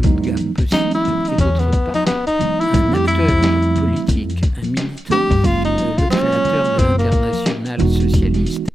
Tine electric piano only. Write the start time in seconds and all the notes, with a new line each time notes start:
0.03 E3 F#3 G#3 B3 D#4
0.71 E3 F#3 G#3 B3 C#4
2.39 E3 F#3 G#3 B3 D#4
2.72 F3 G3 A3 C4 E4
3.39 F3 G3 A3 C4 E4
5.08 F3 G3 A3 C4 D4
5.42 F#3 G#3 A#3 C#4 F4
6.10 F#3 G#3 A3 C#4 F4
6.18 A#3
7.77 E3 G#3 B3 D#4 F#4